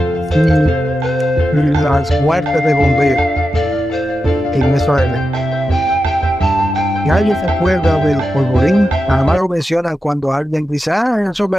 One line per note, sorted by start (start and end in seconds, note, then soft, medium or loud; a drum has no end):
0.00 0.52 C4 soft
0.00 0.52 F4 soft
0.00 0.14 A4 medium
0.00 0.52 A4 medium
0.00 0.14 C5 medium
0.00 0.14 F5 medium
0.15 0.30 C5 soft
0.15 0.30 F5 medium
0.30 0.49 A4 medium
0.30 0.99 C5 medium
0.30 0.49 C5 medium
0.30 0.49 F5 medium
0.30 bombo low medium
0.48 0.66 A4 medium
0.48 0.67 C5 medium
0.48 0.67 F5 medium
0.48 bombo low medium
0.65 1.36 C3 medium
0.65 0.85 A4 medium
0.65 0.85 C5 medium
0.65 0.84 F5 medium
0.65 bombo low medium
0.85 1.02 C5 soft
0.85 1.02 F5 soft
1.02 1.21 A4 medium
1.02 1.70 C5 loud
1.02 1.21 C5 medium
1.02 1.20 F5 medium
1.02 bombo rim soft
1.21 1.38 C5 soft
1.21 1.39 F5 medium
1.36 1.95 C4 medium
1.36 1.95 F4 soft
1.36 1.95 A4 medium
1.36 1.57 A4 medium
1.36 1.57 C5 medium
1.36 bombo low medium
1.40 1.56 F5 medium
1.57 1.74 C5 soft
1.57 1.75 F5 medium
1.75 1.92 A4 medium
1.75 1.92 C5 medium
1.75 1.91 F5 medium
1.75 bombo rim medium
1.75 bombo low soft
1.92 2.09 A4 medium
1.92 2.11 C5 medium
1.92 2.10 F5 medium
1.92 bombo low medium
2.09 2.80 D3 medium
2.09 2.28 A4 medium
2.09 2.28 D5 medium
2.09 2.19 D5 medium
2.09 2.27 F5 medium
2.09 bombo low medium
2.28 2.45 D5 soft
2.28 2.46 F5 medium
2.46 2.64 A4 medium
2.46 2.64 D5 medium
2.46 3.50 F5 loud
2.46 2.62 F5 medium
2.46 bombo rim soft
2.63 2.81 D5 soft
2.63 2.82 F5 medium
2.80 3.38 D4 soft
2.80 3.39 F4 soft
2.80 3.39 A4 medium
2.80 3.00 A4 medium
2.80 3.00 D5 medium
2.80 2.99 F5 medium
2.80 bombo low medium
3.00 3.17 D5 soft
3.00 3.17 F5 medium
3.18 3.36 A4 medium
3.18 3.35 D5 medium
3.18 3.34 F5 medium
3.18 bombo rim medium
3.18 bombo low medium
3.36 3.53 A4 soft
3.36 3.54 D5 medium
3.36 3.54 F5 medium
3.36 bombo low medium
3.53 4.23 A2 medium
3.53 3.72 A4 medium
3.53 3.72 D5 medium
3.53 3.94 D5 medium
3.53 3.71 F5 medium
3.53 bombo low medium
3.72 3.90 D5 soft
3.72 3.90 F5 medium
3.90 4.08 A4 soft
3.90 4.28 C5 medium
3.90 4.08 D5 medium
3.90 4.07 F5 medium
4.09 4.26 D5 soft
4.09 4.26 F5 medium
4.24 4.82 D4 medium
4.24 4.82 F4 soft
4.24 4.82 A4 medium
4.24 4.44 A4 medium
4.24 4.80 D5 medium
4.24 4.44 D5 medium
4.24 4.44 F5 medium
4.24 bombo low medium
4.45 4.62 D5 soft
4.45 4.62 F5 medium
4.61 4.80 A4 medium
4.61 4.79 D5 medium
4.61 4.79 F5 medium
4.61 bombo rim medium
4.61 bombo low soft
4.80 4.98 A4 medium
4.80 4.98 D5 medium
4.80 4.98 F5 medium
4.80 bombo low medium
4.98 5.67 C3 medium
4.98 5.16 E4 medium
4.98 5.15 G4 medium
4.98 5.15 C5 medium
4.98 5.16 E5 medium
4.98 5.14 G5 medium
4.98 bombo low medium
5.16 5.33 E4 soft
5.16 5.33 C5 medium
5.16 5.33 G5 medium
5.33 5.51 E4 medium
5.33 5.51 C5 medium
5.33 5.51 E5 medium
5.33 5.73 E5 medium
5.33 5.50 G5 medium
5.33 bombo rim soft
5.51 5.70 E4 soft
5.51 5.69 C5 soft
5.51 5.69 G5 soft
5.68 6.26 C4 medium
5.68 6.26 E4 soft
5.68 5.88 E4 medium
5.68 6.26 G4 medium
5.68 5.87 C5 medium
5.68 5.87 E5 medium
5.68 5.87 G5 medium
5.68 6.06 G5 loud
5.68 bombo low medium
5.88 6.04 E4 soft
5.88 6.05 C5 medium
5.88 6.05 G5 soft
6.05 6.22 E4 medium
6.05 6.22 G4 medium
6.05 6.22 C5 medium
6.05 6.22 E5 medium
6.05 6.21 G5 medium
6.05 6.39 G5 loud
6.05 bombo rim medium
6.05 bombo low medium
6.22 6.40 E4 medium
6.22 6.39 G4 medium
6.22 6.40 C5 medium
6.22 6.39 E5 medium
6.22 6.40 G5 medium
6.22 bombo low medium
6.40 7.10 G2 medium
6.40 6.58 E4 medium
6.40 6.58 G4 medium
6.40 6.58 C5 medium
6.40 6.58 E5 medium
6.40 6.57 G5 medium
6.40 6.74 A5 loud
6.40 bombo low medium
6.58 6.76 E4 soft
6.58 6.77 C5 soft
6.58 6.76 G5 soft
6.75 6.94 E4 medium
6.75 6.95 C5 medium
6.75 6.94 E5 medium
6.75 7.09 G5 medium
6.75 6.94 G5 medium
6.75 bombo rim soft
6.95 7.12 E4 soft
6.95 7.12 C5 medium
6.95 7.13 G5 medium
7.11 7.68 C4 medium
7.11 7.68 E4 soft
7.11 7.30 E4 medium
7.11 7.69 G4 medium
7.11 7.30 C5 medium
7.11 7.58 E5 medium
7.11 7.30 E5 medium
7.11 7.29 G5 medium
7.11 bombo low medium
7.30 7.48 E4 medium
7.30 7.48 C5 medium
7.30 7.48 G5 medium
7.48 7.64 E4 medium
7.48 7.65 G4 medium
7.48 7.64 C5 medium
7.48 7.64 E5 medium
7.48 7.64 G5 medium
7.48 bombo rim medium
7.48 bombo low medium
7.65 7.83 E4 medium
7.65 7.82 G4 medium
7.65 7.83 C5 medium
7.65 7.83 E5 medium
7.65 7.83 G5 medium
7.65 bombo low medium
7.83 8.52 G2 medium
7.83 8.01 E4 medium
7.83 8.01 G4 medium
7.83 8.01 C5 medium
7.83 8.01 E5 medium
7.83 8.18 E5 loud
7.83 8.00 G5 medium
7.83 bombo low medium
8.01 8.19 E4 soft
8.01 8.19 C5 soft
8.01 8.19 G5 medium
8.19 8.37 E4 medium
8.19 8.37 C5 medium
8.19 8.53 D5 medium
8.19 8.37 E5 medium
8.19 8.35 G5 medium
8.19 bombo rim soft
8.37 8.54 E4 soft
8.37 8.55 C5 soft
8.37 8.55 G5 soft
8.53 9.11 C4 soft
8.53 9.11 E4 soft
8.53 8.73 E4 medium
8.53 9.12 G4 medium
8.53 8.73 C5 medium
8.53 8.93 C5 medium
8.53 8.73 E5 medium
8.53 8.73 G5 medium
8.53 bombo low medium
8.74 8.91 E4 soft
8.74 8.91 C5 soft
8.74 8.91 G5 medium
8.91 9.09 E4 medium
8.91 9.09 G4 medium
8.91 9.09 C5 medium
8.91 9.09 E5 medium
8.91 9.27 E5 medium
8.91 9.08 G5 medium
8.91 bombo rim medium
8.91 bombo low medium
9.09 9.26 E4 medium
9.09 9.26 G4 soft
9.09 9.27 C5 medium
9.09 9.26 E5 medium
9.09 9.27 G5 medium
9.09 bombo low medium
9.25 9.38 G2 medium
9.25 9.38 E4 medium
9.25 9.38 G4 medium
9.25 9.38 C5 medium
9.25 9.38 D5 medium
9.25 9.38 E5 medium
9.25 9.38 G5 medium
9.25 bombo low medium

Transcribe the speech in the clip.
y las muertes de bomberos en esos eventos. Nadie se acuerda del polvorín, nada más lo mencionan cuando alguien dice, ah, eso, me